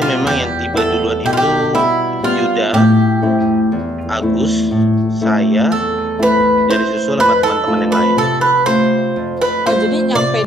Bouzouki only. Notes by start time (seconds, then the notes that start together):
0.02 F4
0.27 G4
0.77 A4
1.26 G4
1.33 F4
1.37 G4
1.75 E4
2.24 F4
2.74 G4
5.72 A4
6.23 B4
6.70 C5
7.20 B4
7.43 A4
7.92 B4
8.18 A4
8.41 B4
8.66 C5
9.41 B4
9.66 C5
10.15 D5